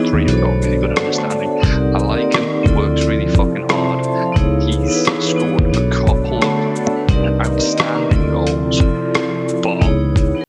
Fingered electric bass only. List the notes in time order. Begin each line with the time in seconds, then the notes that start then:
0.13 D#2
0.27 B1
1.64 C2
2.66 D2
4.36 C#2
5.59 D#2
5.73 B1
7.09 C2
8.11 D2
9.82 C#2